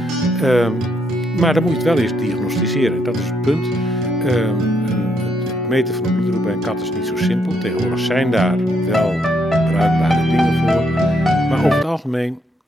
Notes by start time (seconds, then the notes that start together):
Already playing: B2
0.09 D4
0.22 F#3
0.81 B2
1.09 F#4
1.38 F#3
1.67 D4
1.97 B2
2.27 D4
2.55 F#3
3.14 B2
3.44 F#4
3.72 F#3
4.02 D4
4.30 B2
4.60 A3
4.88 F#3
5.17 F#4
5.46 B2
6.05 F#3
6.32 D4
6.62 B2
6.92 A3
7.20 F#3
7.51 F#4
7.79 B2
8.37 F#3
8.67 D4
8.94 E2 B2 G3 E5
9.23 G3 D5
9.52 E3 E5
9.81 B3 F#5
10.11 E2 G5
10.39 G4 G5
10.68 E3 E5
10.97 G3 E5
11.26 D2 A2 D3 F#3 F#5
11.57 A3
11.65 E5
11.71 D5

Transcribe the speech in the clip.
Ehm, maar dan moet je het wel eens diagnosticeren. En dat is het punt. Een, het, het, meten van een bloeddruk bij een kat is niet zo simpel. Tegenwoordig zijn daar wel bruikbare dingen voor. Maar over het algemeen